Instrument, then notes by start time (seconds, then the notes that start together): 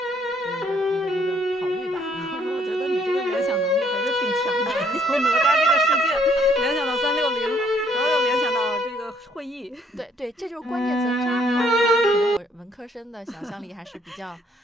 viola
Already playing: B4
0.62 G4
1.08 F#4
1.97 E4
2.43 F#4
3.32 C#5
3.81 B4
4.80 E5
6.14 C#5
6.56 B4
7.46 A4
7.89 B4
10.66 B3
11.60 A#4
12.04 G#4